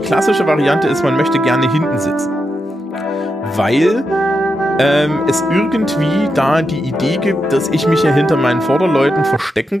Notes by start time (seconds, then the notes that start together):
0.05 G3 B3 D4 E4 G4
0.54 G3 B3 D4 E4
0.59 G4
0.86 F4
1.08 E4
1.18 G3 B3 D4 G4
1.80 G3 B3 D4 E4
2.30 G3 B3 D4 G4
2.92 G3 B3 D4 E4
3.42 G3 B3 D4 E4
3.84 A4
4.05 D2 F3 G3 A3 C4 E4 G4
4.54 D2 F3 G3 A3 C4 F4 G4
4.83 F4
5.07 E4
5.17 D2 F3 G3 A3 C4 E4
5.79 D2 F3 G3 A3 C4 D4 E4
6.29 D2 E3 G3 A3 C4 E4
6.36 F3
6.92 D2 F3 G3 A3 C4 D4
7.42 D2 F3 G3 A3 C4 E4
7.81 A4
8.03 G3 B3 D4 E4 G4
8.31 E4
8.54 G3 B3 D4 E4
9.08 G4
9.16 G3 B3 D4 E4